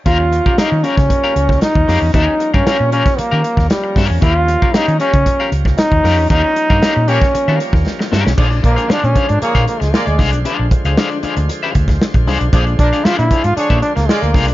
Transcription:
<<
  \new Staff \with { instrumentName = "Clean electric guitar" } { \time 4/4 \key ees \major \tempo 4 = 116 <des' g' bes' f''>16 r8 <des' g' bes' f''>16 <des' g' bes' f''>16 r16 <des' g' bes' f''>16 r8 <des' g' bes' f''>16 r4 <des' g' bes' f''>16 r16 | <des' g' bes' f''>8 r16 <des' g' bes' f''>16 <des' g' bes' f''>16 r16 <des' g' bes' f''>16 r8 <des' g' bes' f''>16 r4 <des' g' bes' f''>8 | <des' g' bes' f''>16 r8 <des' g' bes' f''>16 <des' g' bes' f''>16 r16 <des' g' bes' f''>16 r8 <des' g' bes' f''>16 r4 <des' g' bes' f''>16 r16 | <des' g' bes' f''>16 r8 <des' g' bes' f''>16 <des' g' bes' f''>16 r16 <des' g' bes' f''>16 r8 <des' g' bes' f''>8 r8. <des' g' bes' f''>8 |
<d' aes' c'' f''>16 r8 <d' aes' c'' f''>16 <d' aes' c'' f''>16 r16 <d' aes' c'' f''>16 r8 <d' aes' c'' f''>16 r4 <d' aes' c'' f''>16 r16 | <d' aes' c'' f''>8 r16 <d' aes' c'' f''>16 <d' aes' c'' f''>16 r16 <d' aes' c'' f''>16 r8 <d' aes' c'' f''>8 r8. <d' aes' c'' f''>16 r16 | <d' aes' c'' f''>16 r8 <d' aes' c'' f''>16 <d' aes' c'' f''>8 <d' aes' c'' f''>16 r8 <d' aes' c'' f''>8 r8. <d' aes' c'' f''>16 r16 | }
  \new Staff \with { instrumentName = "Horn section" } { \time 4/4 \key ees \major r1 | r1 | r1 | r4. <bes g' des''>8 r2 |
<f d' aes'>16 r16 <f d' bes'>16 r4 r16 <aes' des''>8 r8 <aes f' d''>8 r8 | r1 | <f d' aes'>16 r16 <f d' bes'>16 r4 r16 <aes' des''>8 r8 <aes f' d''>8 r8 | }
  \new Staff \with { instrumentName = "Trombone" } { \time 4/4 \key ees \major f'4 ees'8 des'4. ees'4 | ees'8. des'8. des'8 bes4 g8. r16 | f'4 ees'8 des'4 r8 ees'4 | ees'4. des'4 r4. |
r8 bes8 d'16 des'8 d'16 bes8 bes16 aes16 bes16 aes8 r16 | r1 | r8 d'8 f'16 e'8 f'16 d'8 d'16 bes16 aes16 bes8 r16 | }
  \new Staff \with { instrumentName = "Tonewheel organ" } { \clef bass \time 4/4 \key ees \major <f g bes des'>1~ | <f g bes des'>1~ | <f g bes des'>1~ | <f g bes des'>1 |
<d f aes c''>1~ | <d f aes c''>1~ | <d f aes c''>1 | }
  \new Staff \with { instrumentName = "Fingered electric bass" } { \clef bass \time 4/4 \key ees \major ees,8. r8 ees16 r16 des16 r8 des,8 r16 ees,16 f,16 e,16 | ees,16 r8 g,16 r16 bes,8 r8 ees16 r16 ees,16 r8 g,16 e,16 | ees,8. r8 ees16 r16 des16 r8 des,8 r16 ees,16 f,16 e,16 | ees,16 r8 g,16 r16 bes,8 r8 ees16 r16 ees,16 r8 g,16 ces,16 |
bes,,8 bes,,16 r8 bes,16 r16 aes,16 r16 bes,16 r16 des,16 r16 d,16 c,16 ces,16 | r16 bes,,16 r16 des,16 r8. d,16 r8 d,8 r16 bes,,16 c,16 ces,16 | bes,,8 bes,,16 r8 bes,16 r16 aes,16 r16 bes,16 r16 des,16 r16 d,16 c,16 ces,16 | }
  \new DrumStaff \with { instrumentName = "Drums" } \drummode { \time 4/4 <hh bd>8 hh16 bd16 <hh sn>8 hh16 <hh bd sn>16 <hh bd>8 hh16 <bd sn>16 <hh sn>16 bd16 <hho sn>8 | <hh bd>8 hh16 bd16 <hh sn>8 hh16 <hh bd sn>16 hh8 hh16 <bd sn>16 <hh sn>8 <hho bd sn>8 | <hh bd>8 hh16 bd16 <hh sn>16 hh16 hh16 <hh bd>16 <hh bd>8 hh16 <bd sn>16 <hh sn>16 bd16 <hho sn>8 | <hh bd>8 hh16 bd16 <hh sn>8 hh16 <bd sn>16 hh8 hh16 <bd sn>16 sn16 sn16 sn16 sn16 |
<cymc bd>16 hh16 <hh bd>16 hh16 sn16 hh16 <hh bd>16 hh16 hh16 <hh bd>16 hh16 <hh sn>16 sn16 hh16 <hho bd sn>16 hh16 | hh8 <hh bd>16 hh16 sn16 hh16 hh16 hh16 hh8 <hh bd>16 <hh bd sn>16 sn16 <hh bd>16 <hho sn>16 hh16 | <hh bd>16 hh16 <hh bd>16 hh16 sn16 hh16 <hh bd>16 hh16 hh16 bd16 hh16 <hh sn>16 sn16 hh16 <hho bd sn>16 hh16 | }
>>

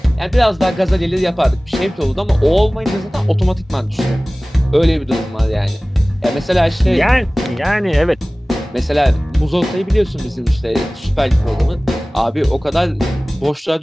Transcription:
<<
  \new Staff \with { instrumentName = "Upright bass" } { \clef bass \time 4/4 \key ees \major \tempo 4 = 106 ees,8 bes,,8. r16 d,16 c,16 bes,,8 ees8 ees,16 r16 ges,,16 g,,16 | aes,,8. c,16 ees,8 aes,8 r8 aes,,8 c,8 ces,8 | c,8 g,,8. r16 bes,,16 aes,,16 r16 g,,16 g,16 g,,16 r16 bes,,16 aes,,16 a,,16 | bes,,8. d,16 f,8 bes,8 r8 bes,,8 d,8 d,8 |
ees,8 bes,,8. r16 d,16 c,16 bes,,8 ees8 ees,16 r16 ges,,16 g,,16 | aes,,8. c,16 ees,8 aes,8 r8 aes,,8 c,8 ces,8 | }
  \new DrumStaff \with { instrumentName = "Drums" } \drummode { \time 4/4 <hh bd>8 <hh bd>8 <hh sn>8 <hh bd sn>8 hh8 <hh bd>8 <hh sn>8 hh8 | <hh bd>16 sn16 <hh bd>8 <hh sn>8 <hh sn>8 <hh bd>8 hh8 <hh sn>8 hho16 sn16 | <hh bd>8 <hh bd>8 <hh sn>8 <hh bd>8 hh8 <hh bd>8 <hh sn>8 hh16 sn16 | <hh bd>16 sn16 <hh bd>8 <hh sn>8 hh8 <hh bd>8 hh8 <hh sn>8 hh16 sn16 |
<hh bd>8 <hh bd>8 <hh sn>8 <hh bd>8 hh8 <hh bd>8 <hh sn>8 hh16 sn16 | <hh bd>16 sn16 <hh bd>8 <hh sn>8 hh8 <hh bd>8 hh8 <hh sn>8 hh16 sn16 | }
>>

